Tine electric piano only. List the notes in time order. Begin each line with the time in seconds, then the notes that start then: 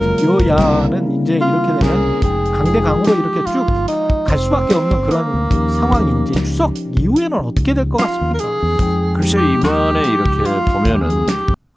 Already playing: C#3 F#3 G#3 A#3 F4
0.56 C#3 G3 A#3 C4
0.67 E4
1.82 C#4 A#4
2.21 F3 G#3 D#4 G5
2.62 F3 G#3 D#4 F4
5.50 F3 C#4 D#4 G4
5.91 F3 C#4 D#4 G4
8.78 F3 G#3 D#4 G5
9.19 F3 G#3 D#4 G4